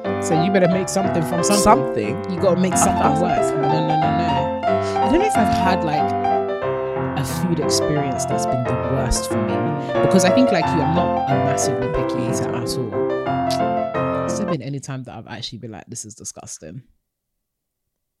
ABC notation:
X:1
M:4/4
L:1/16
Q:"Swing" 1/4=182
K:F
V:1 name="Upright piano"
d3 g f3 e d3 f e3 d | c2 c12- c2 | f3 a g3 f e3 g a2 g2 | f3 b a3 f e3 g b2 g2 |
f3 b a3 g f3 g e2 d2 | c12 [EGc]2 d2 | f2 e2 [Acf]2 e2 [Ac_e]2 d2 B2 c2- | c2 [DFB]4- [DFB] d [FB_d]2 d2 [Bde]2 f2 |
a2 g2 [cfa]2 g2 [=Bdf]2 e2 [GBd]2 B2 | [EGc]12 [EGc]2 d2 | f2 e2 [Acf]2 e2 [Ac_e]2 d4 c2 |]
V:2 name="Upright piano" clef=bass
[G,,=B,]4 [B,FG]4 D,,4 [=B,,,=B,,]4 | [C,E]4 [B,EG]4 G,,4 [_G,,,_G,,]4 | [F,,A,]4 [A,CA]4 [C,E]4 [B,Cc]4 | [F,,A,]4 [A,Cc]4 G,,4 [B,Cc]4 |
[F,,A,]4 [A,Cc]4 [G,,=B,]4 [G,B,G]4 | [C,,C,]4 [F,,,F,,]4 [E,,,E,,]4 [G,,,G,,]4 | [F,,,F,,]4 [F,A,F]4 [F,,,F,,]4 [F,A,F]4 | [B,,,B,,]4 [F,B,D]4 [B,,,B,,]4 [F,B,_D]4 |
[F,,,F,,]4 [F,A,C]4 [G,,,G,,]4 [D,G,=B,]4 | [C,,C,]4 [G,,,G,,]4 [E,G,C]4 [C,,C,]4 | [F,,,F,,]4 [F,A,C]4 [F,,,F,,]4 [F,A,C]4 |]